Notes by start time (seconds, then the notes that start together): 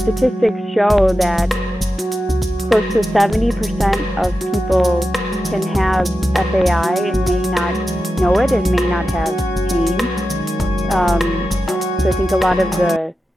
Already playing: F#1 C#4 C#5
0.00 G#3, shaker
0.17 F#3, open hi-hat, shaker
0.90 F#1 F#3 C#4 C#5, kick, open hi-hat, shaker
1.09 shaker
1.20 F#3, shaker
1.38 F#1 F#3, open hi-hat, shaker
1.51 cross-stick, open hi-hat, shaker
1.81 F#1, shaker
1.98 F#4, open hi-hat, shaker
2.12 open hi-hat, shaker
2.29 C#2, shaker
2.42 kick, shaker
2.59 F#3, open hi-hat, shaker
2.72 F#1 F#3, cross-stick, open hi-hat, shaker
2.90 G#3, shaker
3.02 E3, shaker
3.20 open hi-hat, shaker
3.32 F#1 F#3, kick, open hi-hat, shaker
3.50 cross-stick, shaker
3.63 F#3, shaker
3.80 F#1 F#3, open hi-hat, shaker
3.93 cross-stick, open hi-hat, shaker
4.24 F#1, kick, shaker
4.41 F#4, open hi-hat, shaker
4.54 kick, open hi-hat, shaker
4.71 C#2, shaker
4.84 shaker
5.02 F#3, open hi-hat, shaker
5.14 F#1 F#3, cross-stick, open hi-hat, shaker
5.32 G#3, shaker
5.44 E3, shaker
5.62 open hi-hat, shaker
5.75 C#2 F#3, kick, open hi-hat, shaker
5.93 shaker
6.05 F#3, shaker
6.22 C#2 F#3, open hi-hat, shaker
6.36 cross-stick, open hi-hat, shaker
6.66 C#2, shaker
6.83 F#4, open hi-hat, shaker
6.96 open hi-hat, shaker
7.14 G#1, shaker
7.27 kick, shaker
7.44 F#3, open hi-hat, shaker
7.57 C#2 F#3, cross-stick, open hi-hat, shaker
7.75 G#3, shaker
7.87 E3, shaker
8.05 open hi-hat, shaker
8.17 B1 F#3, kick, open hi-hat, shaker
8.35 cross-stick, shaker
8.48 F#3, shaker
8.65 B1 F#3, open hi-hat, shaker
8.78 cross-stick, open hi-hat, shaker
9.08 B1, kick, shaker
9.26 F#4, open hi-hat, shaker
9.38 kick, open hi-hat, shaker
9.56 F#1, shaker
9.69 shaker
9.87 F#3, open hi-hat, shaker
9.99 B1 F#3, cross-stick, open hi-hat, shaker
10.17 G#3, shaker
10.30 D#3, shaker
10.47 open hi-hat, shaker
10.60 F#1 F#3, kick, open hi-hat, darbuka tek, shaker
10.78 shaker
10.90 F#3, darbuka tek, shaker
11.08 F#1 F#3, open hi-hat, shaker
11.21 cross-stick, open hi-hat, shaker
11.51 F#1, darbuka ka, shaker
11.68 F#4, open hi-hat, darbuka tek, shaker
11.81 open hi-hat, shaker
11.99 C#2, shaker
12.11 kick, darbuka ka, shaker
12.29 F#3, open hi-hat, shaker
12.41 F#1 F#3, cross-stick, open hi-hat, shaker
12.59 G#3, shaker
12.72 E3, darbuka tek, shaker
12.89 open hi-hat, shaker